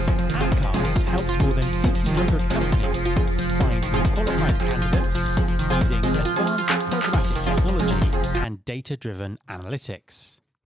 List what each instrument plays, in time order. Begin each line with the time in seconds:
Already playing: synth drone F3
0.08 synth stab F3 C4 G#4, synth arpeggio sound F3, kick, closed hi-hat
0.19 sub bass F1, synth arpeggio sound F3, closed hi-hat
0.30 sub bass F1, synth arpeggio sound D#3, open hi-hat, ride
0.41 sub bass F1, synth stab F3 C4 G#4, synth arpeggio sound F4, closed hi-hat
0.52 synth arpeggio sound F3, kick, closed hi-hat
0.63 sub bass F1, synth arpeggio sound F3, closed hi-hat
0.74 sub bass F1, synth stab F3 C4 G#4, synth arpeggio sound G#3, open hi-hat, ride
0.85 sub bass F1, synth arpeggio sound D#3, closed hi-hat
0.96 synth arpeggio sound F4, kick, closed hi-hat
1.07 sub bass F1, synth stab F3 C4 G#4, closed hi-hat
1.18 sub bass F1, open hi-hat, ride
1.29 sub bass F1, synth arpeggio sound F4, closed hi-hat
1.40 synth stab F3 C4 G#4, synth arpeggio sound F4, kick, closed hi-hat
1.51 sub bass F1, closed hi-hat
1.62 sub bass F1, synth arpeggio sound F3, open hi-hat, ride
1.73 sub bass F1, closed hi-hat
1.84 synth arpeggio sound F3, synth stab F3 C4 G#4, kick, closed hi-hat
1.95 sub bass F1, synth arpeggio sound F3, closed hi-hat
2.06 sub bass F1, synth arpeggio sound D#3, open hi-hat, ride
2.17 sub bass F1, synth stab F3 C4 G#4, synth arpeggio sound F4, closed hi-hat
2.28 synth arpeggio sound F3, kick, closed hi-hat
2.39 sub bass F1, synth arpeggio sound F3, closed hi-hat
2.50 sub bass F1, synth stab F3 C4 G#4, synth arpeggio sound G#3, open hi-hat, ride
2.61 sub bass F1, synth arpeggio sound D#3, closed hi-hat
2.72 synth arpeggio sound F4, kick, closed hi-hat
2.83 sub bass F1, synth stab F3 C4 G#4, closed hi-hat
2.94 sub bass F1, open hi-hat, ride
3.05 sub bass F1, synth arpeggio sound F4, closed hi-hat
3.16 synth stab F3 C4 G#4, synth arpeggio sound F4, kick, closed hi-hat
3.28 sub bass F1, closed hi-hat
3.38 sub bass F1, synth arpeggio sound F3, open hi-hat, ride
3.50 sub bass F1, closed hi-hat
3.61 synth stab F3 C4 G#4, synth arpeggio sound F3, kick, closed hi-hat
3.72 sub bass F1, synth arpeggio sound F3, closed hi-hat
3.83 sub bass F1, synth arpeggio sound D#3, open hi-hat, ride
3.94 sub bass F1, synth stab F3 C4 G#4, synth arpeggio sound F4, closed hi-hat
4.05 synth arpeggio sound F3, kick, closed hi-hat
4.16 sub bass F1, synth arpeggio sound F3, closed hi-hat
4.27 sub bass F1, synth stab F3 C4 G#4, synth arpeggio sound G#3, open hi-hat, ride
4.38 sub bass F1, synth arpeggio sound D#3, closed hi-hat
4.49 synth arpeggio sound F4, kick, closed hi-hat
4.60 sub bass F1, synth stab F3 C4 G#4, closed hi-hat
4.71 sub bass F1, open hi-hat, ride
4.82 sub bass F1, synth arpeggio sound F4, closed hi-hat
4.93 synth stab F3 C4 G#4, synth arpeggio sound F4, kick, closed hi-hat
5.04 sub bass F1, closed hi-hat
5.15 sub bass F1, synth arpeggio sound F3, open hi-hat, ride
5.26 sub bass F1, closed hi-hat
5.37 synth arpeggio sound F3, synth stab F3 C4 G#4, kick, closed hi-hat
5.48 sub bass F1, synth arpeggio sound F3, closed hi-hat
5.59 sub bass F1, synth arpeggio sound D#3, open hi-hat, ride
5.70 sub bass F1, synth stab F3 C4 G#4, synth arpeggio sound F4, closed hi-hat
5.81 synth arpeggio sound F3, kick, closed hi-hat
5.92 sub bass F1, synth arpeggio sound F3, closed hi-hat
6.03 sub bass F1, synth stab F3 C4 G#4, synth arpeggio sound G#3, open hi-hat, ride
6.14 sub bass F1, synth arpeggio sound D#3, closed hi-hat
6.25 synth arpeggio sound F4, closed hi-hat
6.36 synth stab F3 C4 G#4, closed hi-hat
6.47 open hi-hat, ride
6.58 synth arpeggio sound F4, closed hi-hat
6.69 synth stab F3 C4 G#4, synth arpeggio sound F4, clap, closed hi-hat
6.80 closed hi-hat
6.91 synth arpeggio sound F3, open hi-hat, ride
7.03 clap, closed hi-hat
7.13 synth drone F3, synth arpeggio sound F3, synth stab F3 C4 G#4, kick, closed hi-hat, crash
7.24 sub bass F1, synth arpeggio sound F3, closed hi-hat
7.35 sub bass F1, synth arpeggio sound D#3, open hi-hat, ride
7.46 sub bass F1, synth stab F3 C4 G#4, synth arpeggio sound F4, closed hi-hat
7.57 synth arpeggio sound F3, kick, closed hi-hat
7.68 sub bass F1, synth arpeggio sound F3, closed hi-hat
7.79 sub bass F1, synth stab F3 C4 G#4, synth arpeggio sound G#3, open hi-hat, ride
7.90 sub bass F1, synth arpeggio sound F#3, closed hi-hat
8.02 synth arpeggio sound F4, kick, closed hi-hat
8.13 sub bass F1, synth stab F3 C4 G#4, closed hi-hat
8.24 sub bass F1, open hi-hat, ride
8.35 sub bass F1, synth arpeggio sound F4, closed hi-hat